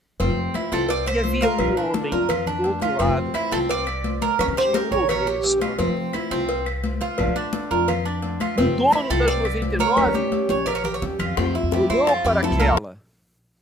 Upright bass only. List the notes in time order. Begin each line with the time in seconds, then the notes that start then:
0.20 F1
0.28 F2
0.72 C2
1.59 A#1
1.68 A#2
2.12 F2
3.00 F1
3.08 F2
3.52 C2
4.39 D#2
4.48 D#3
4.91 A#1
5.79 F2
5.87 F3
6.31 C2
7.19 A#1
7.27 A#2
7.71 F2
8.58 F1
8.66 F2
9.10 C2
9.97 D#2
10.06 D#3
10.50 A#1
11.02 D#2
11.20 F2
11.37 F2
11.63 F2
11.90 F2
12.25 F2
12.51 C2
12.68 F2